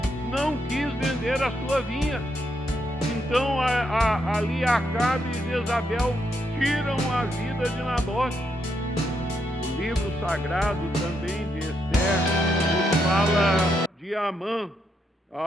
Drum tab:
CC |------|------|------|------|
RD |------|------|------|------|
HH |xxxxxx|xxxxxx|xxxxxx|xxxxxx|
SD |---o--|---o--|---o--|---o--|
BD |o-----|o-o---|o-----|o-----|

CC |------|------|x-----|
RD |------|------|-xxxxx|
HH |xxxxxx|xxxxxx|------|
SD |---o--|---o--|---o--|
BD |o-----|o-o---|o-----|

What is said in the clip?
não quis vender a sua vinha. Então a, a, ali Acabe e Jezabel tiram a vida de Nabote. O livro sagrado também de Esther nos fala de Amã